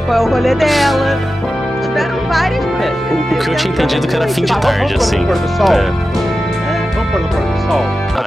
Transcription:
Already playing: fingered electric bass F1, saxophone section F3 A3, grand piano A3 D4 E4 F4 G4, tonewheel organ C5 D5 E5 D6
0.24 fingered electric bass G1, grand piano G2 F3 A3 E4 G4 B4, saxophone section A3 B3 E4, tonewheel organ A4 G5 B5
1.42 fingered electric bass C2, grand piano C3 A#3 C4 D4 G4 C5, saxophone section A#3 E4, tonewheel organ A#4 G5 C6
1.46 grand piano E4, saxophone section G4
2.21 fingered electric bass A#1, saxophone section G4
2.59 fingered electric bass C2, grand piano C3 C4 F4 G4, tonewheel organ A4 C5 F5
2.63 saxophone section C4 F4 A4
2.68 grand piano A4
3.76 fingered electric bass C2, grand piano C3 A#3 D4 G4 A4 A#4, tonewheel organ A#3 E5 A5 D6
3.85 grand piano C5
4.18 grand piano E5
4.57 fingered electric bass G1, grand piano A5
4.94 fingered electric bass F1, grand piano G3 C4 F4 A4 E5, saxophone section A3 C4, tonewheel organ A4 E5 G5 E6, kick, closed hi-hat
4.99 saxophone section F4
5.35 closed hi-hat
5.74 kick, closed hi-hat
6.13 fingered electric bass A1, grand piano F3 G3 C4 E4 G#4, saxophone section C4 E4 A4, snare, closed hi-hat
6.22 grand piano A4
6.52 closed hi-hat
6.92 fingered electric bass F1, saxophone section A4, kick, closed hi-hat
7.31 fingered electric bass G1, grand piano G2 G3 B3 E4 F4 A4, saxophone section B3 D4 G4, tonewheel organ B4 A5, kick, closed hi-hat
7.70 closed hi-hat
8.09 kick, closed hi-hat

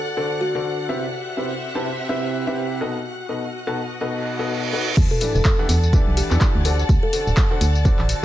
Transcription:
Already playing: string section A4 D5 F#5, violin section F#5 F#6
0.17 grand piano D3 D4 F#4 A4 C5 D5
0.41 kalimba F#4
0.55 grand piano D3 D4 F#4 A4 C5 D5
0.89 grand piano C3 E4 G4 B4 C5 E5, string section G4
1.08 string section C4 E5
1.37 grand piano C3 E4 G4 B4 C5 E5
1.75 grand piano C3 E4 G4 B4 C5 A5
2.09 grand piano C3 E4 G4 B4 C5 E5
2.47 grand piano C3 E4 G4 B4 C5 E5
2.81 grand piano B2 D#4 F#4 A4 B4 D#5, string section F#4
3.29 grand piano B2 D#4 F#4 A4 B4 D#5, string section D#5
3.67 grand piano B2 D#4 F#4 A4 B4 A5, string section B4
4.01 grand piano B2 D#4 F#4 A4 B4 D#5, reverse cymbal
4.39 grand piano B2 D#4 F#4 A4 B4 D#5
4.73 grand piano D#4 F#4 A4 B4 D#5
4.97 fm bass E2, string section A4, violin section A5 A6, kick, crash, tambourine, sub drop
5.11 kalimba A4
5.21 grand piano E3 D4 E4 G4 B4 D5, kalimba A4, open hi-hat, tambourine
5.35 fm bass E1, kalimba A4, tambourine
5.45 string section F#5, kick, clap, tambourine
5.59 grand piano E3 D4 E4 G4 B4 F#5
5.67 fm bass E2, string section D5, open hi-hat, tambourine
5.83 tambourine
5.93 grand piano E3 D4 E4 G4 B4 D5, kick, tambourine
6.07 fm bass B1
6.17 kalimba G4, open hi-hat, tambourine
6.31 fm bass E2, grand piano E3 D4 E4 G4 B4 D5, clap, tambourine
6.41 kick, clap, tambourine
6.55 fm bass D2
6.65 grand piano D3 D4 F#4 A4 C5 D5, open hi-hat, tambourine
6.79 tambourine
6.89 fm bass D2, kick, tambourine
7.03 kalimba A4
7.13 grand piano D3 D4 F#4 A4 C5 D5, open hi-hat, tambourine
7.27 fm bass D1, tambourine
7.37 kick, clap, tambourine
7.51 grand piano D3 D4 F#4 A4 C5 F#5
7.61 fm bass D2, open hi-hat, tambourine
7.75 tambourine
7.85 grand piano D3 D4 F#4 A4 C5 D5, kick, tambourine
7.99 fm bass A1, clap
8.09 open hi-hat, tambourine

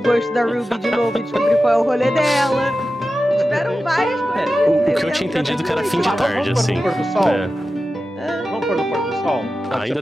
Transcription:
Already playing: steel-string acoustic guitar D4
0.05 steel-string acoustic guitar D3 A4, resonator guitar played with a steel bar C5
0.35 steel-string acoustic guitar F#4
0.53 steel-string acoustic guitar D3
0.84 steel-string acoustic guitar D4, resonator guitar played with a steel bar C#5
1.02 steel-string acoustic guitar D3
1.32 steel-string acoustic guitar A4, resonator guitar played with a steel bar D5
1.52 steel-string acoustic guitar D3 D4
1.83 steel-string acoustic guitar A4
2.02 steel-string acoustic guitar C3 G3 C4 E4 G4, resonator guitar played with a steel bar C5
2.33 steel-string acoustic guitar E4
2.51 steel-string acoustic guitar C3, resonator guitar played with a steel bar C5
2.81 steel-string acoustic guitar C4
3.00 steel-string acoustic guitar C3, resonator guitar played with a steel bar D5
3.31 steel-string acoustic guitar G4
3.49 steel-string acoustic guitar C3 C4
3.80 steel-string acoustic guitar G4
3.98 steel-string acoustic guitar G2 D4, resonator guitar played with a steel bar B4
4.28 steel-string acoustic guitar D4
4.46 steel-string acoustic guitar G2, resonator guitar played with a steel bar D5
4.78 steel-string acoustic guitar B3
4.96 steel-string acoustic guitar G2, resonator guitar played with a steel bar C#5
5.27 steel-string acoustic guitar B4
5.45 steel-string acoustic guitar G2 B3, resonator guitar played with a steel bar B4
5.77 steel-string acoustic guitar D4, resonator guitar played with a steel bar B4
5.96 steel-string acoustic guitar G2 D4, resonator guitar played with a steel bar G4
6.27 steel-string acoustic guitar D4
6.46 steel-string acoustic guitar B2
6.75 steel-string acoustic guitar C3, resonator guitar played with a steel bar F#4
6.96 steel-string acoustic guitar D3 F#3 D4
7.23 steel-string acoustic guitar D4, resonator guitar played with a steel bar E4
7.44 steel-string acoustic guitar D3
7.75 steel-string acoustic guitar D4
7.94 steel-string acoustic guitar G2 B4
8.24 steel-string acoustic guitar D4
8.28 resonator guitar played with a steel bar A#4
8.43 steel-string acoustic guitar G2, resonator guitar played with a steel bar G4
8.62 resonator guitar played with a steel bar A#4
8.74 steel-string acoustic guitar B3, resonator guitar played with a steel bar G4
8.92 steel-string acoustic guitar G2, resonator guitar played with a steel bar A#4
9.11 resonator guitar played with a steel bar G4
9.23 steel-string acoustic guitar D4
9.28 resonator guitar played with a steel bar G4
9.41 steel-string acoustic guitar G2 B3
9.71 steel-string acoustic guitar D4

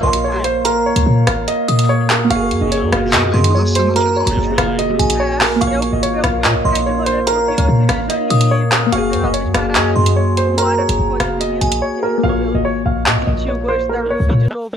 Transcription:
Already playing: synth keys A#3 F4 C#5, glass harmonica A#3 A#4 C#5 F5
0.03 808-style bass A#1, grand piano D#5, synth bell C6
0.13 closed hi-hat
0.24 grand piano C#5
0.44 grand piano C5, closed hi-hat
0.65 grand piano A#4, synth bell A#5, closed hi-hat
0.86 grand piano C#5
0.96 808-style bass C#2, closed hi-hat
1.06 808-style bass A#2
1.27 808-style bass G#1, grand piano F5, cross-stick, closed hi-hat
1.48 grand piano D#5, closed hi-hat
1.68 808-style bass A#2, synth bell D#6, closed hi-hat
1.79 closed hi-hat
1.89 grand piano C#5
2.10 grand piano A#4, clap, closed hi-hat
2.25 synth keys A#3
2.30 808-style bass F#1, synth keys F#4, glass harmonica F#4 G#4, grand piano F5, synth bell C#6, closed hi-hat
2.36 synth keys G#4
2.51 808-style bass F#2, closed hi-hat
2.61 808-style bass F#1, grand piano D#5
2.72 grand piano C#5, closed hi-hat
2.82 808-style bass F#2
2.92 808-style bass F#1, grand piano F5, cross-stick, closed hi-hat
3.13 808-style bass F#2, grand piano D#5, clap, closed hi-hat
3.34 808-style bass F#2, grand piano D#5, synth bell C6
3.44 closed hi-hat
3.55 grand piano C#5
3.75 grand piano C5, closed hi-hat
3.96 grand piano A#4, synth bell A#5, closed hi-hat
4.16 grand piano C#5
4.27 808-style bass F#1, closed hi-hat
4.37 808-style bass F#1
4.58 808-style bass F1, grand piano F5, cross-stick, closed hi-hat
4.79 grand piano D#5, closed hi-hat
4.99 808-style bass A#1, synth bell G#5, closed hi-hat
5.10 closed hi-hat
5.20 grand piano C#5
5.41 grand piano A#4, cross-stick, clap, open hi-hat
5.56 synth keys A#3
5.61 808-style bass A#1, synth keys F4, glass harmonica A#4 C#5 F5, grand piano F5, synth bell C#6, closed hi-hat
5.67 synth keys C#5
5.82 closed hi-hat
5.93 808-style bass G#1, grand piano D#5
6.03 grand piano C#5, closed hi-hat
6.24 808-style bass A#1, grand piano F5, cross-stick, closed hi-hat
6.44 808-style bass A#2, grand piano D#5, clap, closed hi-hat
6.55 808-style bass A#1
6.65 808-style bass A#1, grand piano D#5, synth bell C6
6.75 closed hi-hat
6.86 grand piano C#5
7.06 grand piano C5, closed hi-hat
7.27 grand piano A#4, synth bell A#5, closed hi-hat
7.48 grand piano C#5
7.58 808-style bass C#2, closed hi-hat
7.68 808-style bass A#2
7.89 808-style bass G#1, grand piano F5, cross-stick, closed hi-hat
8.10 grand piano D#5, closed hi-hat
8.30 808-style bass A#2, synth bell D#6, closed hi-hat
8.41 closed hi-hat
8.51 grand piano C#5
8.72 grand piano A#4, clap, closed hi-hat
8.87 synth keys A#3
8.92 808-style bass F#1, glass harmonica A#3 F#4 G#4, synth keys F#4, grand piano F5, synth bell C#6, closed hi-hat
8.98 synth keys G#4
9.13 808-style bass F#2, closed hi-hat
9.24 808-style bass F#1, grand piano D#5
9.34 grand piano C#5, closed hi-hat
9.44 808-style bass F#2
9.54 808-style bass F#1, grand piano F5, cross-stick, closed hi-hat
9.75 808-style bass F#2, grand piano D#5, clap, closed hi-hat
9.96 808-style bass F#2, grand piano D#5, synth bell C6
10.06 closed hi-hat
10.16 grand piano C#5
10.37 grand piano C5, closed hi-hat
10.58 grand piano A#4, synth bell A#5, closed hi-hat
10.78 grand piano C#5
10.89 808-style bass F#1, closed hi-hat
10.99 808-style bass F#1
11.20 808-style bass F1, grand piano F5, cross-stick, closed hi-hat
11.40 grand piano D#5, closed hi-hat
11.61 808-style bass A#1, synth bell G#5, closed hi-hat
11.72 closed hi-hat
11.82 grand piano C#5
12.03 grand piano A#4
12.18 synth keys A#3
12.23 808-style bass A#1, synth keys F4, grand piano F5
12.29 synth keys C#5
12.55 808-style bass G#1, grand piano D#5
12.65 grand piano C#5
12.86 808-style bass A#1, grand piano F5
13.06 808-style bass A#2, grand piano D#5, clap
13.17 808-style bass A#1
13.27 808-style bass A#1, grand piano D#5
13.48 grand piano C#5
13.68 grand piano C5
13.89 grand piano A#4
14.10 grand piano C#5
14.20 808-style bass C#2
14.31 808-style bass A#2

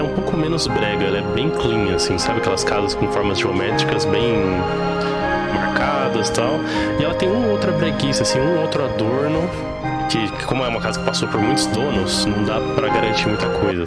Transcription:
Already playing: double bass section C2, grand piano G2 C4 D#4 C5, harp C3 G3 C4 D#4, cello section G3, viola section G3 D#4, violin section D#4 C5 G6, french horn section G4
0.18 grand piano D#4
0.28 cello section D#3, harp G3, violin section D#6
0.44 grand piano C4
0.66 grand piano C2, harp C3, cello section F3, viola section G#3 F4, clarinet C4, french horn section G#4, violin section G#4 F6, oboe C5, flute G#5
0.93 grand piano C4
1.05 harp F4
1.20 grand piano G#4
1.43 cello section F3, grand piano C4, harp C4, violin section F6
1.68 grand piano F4
1.83 harp F3
1.94 grand piano C4
2.19 grand piano C3, cello section C3, clarinet C4, harp C4, french horn section A#4, oboe C5, flute G#5, violin section C6
2.45 grand piano C4
2.56 harp F4, french horn section G#4
2.69 grand piano G#4
2.94 cello section C3, grand piano C4, harp C4, french horn section G#4, violin section C6
3.20 grand piano F4
3.31 french horn section F4
3.45 grand piano C4
3.67 double bass section C#2, grand piano C#2, harp C#3, cello section D#3, viola section C#4 D#4, clarinet D#4, violin section G#4 D#5 D#6, french horn section A#4, oboe C#5, flute G#5
3.96 grand piano D#4
4.08 harp G#5
4.22 grand piano C#5
4.44 cello section F3, harp D#4, french horn section G#4, violin section F6
4.48 grand piano D#4
4.72 grand piano G#4
4.83 french horn section G#4
4.96 grand piano D#4
5.20 grand piano G#2, cello section G3, clarinet D#4, french horn section F4, oboe C#5, flute G#5, violin section G6
5.46 grand piano D#4
5.60 french horn section D#4
5.72 grand piano C#5
5.95 double bass section A#1, cello section G3, harp D#4, grand piano D#4, french horn section A#4, violin section G6
6.21 grand piano D#4
6.35 french horn section D#4
6.48 grand piano D#4
6.71 double bass section G#1, harp G#2, grand piano G#2, cello section G#3, viola section C4 D#4, clarinet D#4, violin section A#4 D#5 G#6, oboe C5, french horn section C5, flute A#5
6.99 grand piano D#4
7.11 harp A#4
7.24 grand piano C5
7.50 grand piano D#4, harp D#4
7.75 grand piano A#4
7.89 harp D#3
8.02 grand piano D#4
8.27 grand piano D#3, harp D#4, clarinet D#4, oboe C5, flute A#5
8.52 grand piano D#4
8.66 harp A#4
8.78 grand piano C5
9.03 cello section C3, viola section C4 D#4, grand piano D#4, harp D#4, violin section A#4 D#5 C6
9.30 grand piano A#4
9.44 harp D#3
9.57 grand piano D#4
9.82 double bass section C2, grand piano C2, harp C3, cello section D#3, viola section C4 D#4, clarinet D#4, violin section G4 C5 D#6, oboe C5, flute G5
10.08 grand piano D#4
10.22 harp G4
10.33 grand piano C5
10.60 cello section F3, harp D#4, grand piano D#4, violin section F6
10.86 grand piano G4
11.00 harp G3
11.13 grand piano D#4
11.36 grand piano G2, cello section G3, french horn section D#4, clarinet D#4, oboe C5, flute G5, violin section G6
11.64 grand piano D#4
11.75 french horn section F4, harp G4
11.88 grand piano C5
12.13 harp D#4, french horn section D#4, grand piano D#4
12.39 grand piano G4
12.50 cello section D#3, harp G3, french horn section G4, violin section D#6
12.65 grand piano D#4
12.86 grand piano C2, harp C3, cello section F3, viola section F4, clarinet F4, violin section G#4 F6, french horn section G#4, oboe C5, flute G#5
13.14 grand piano F4
13.24 french horn section A#4, harp G#5
13.38 grand piano C5
13.61 cello section F3, grand piano F4, harp F4, french horn section C5, violin section F6

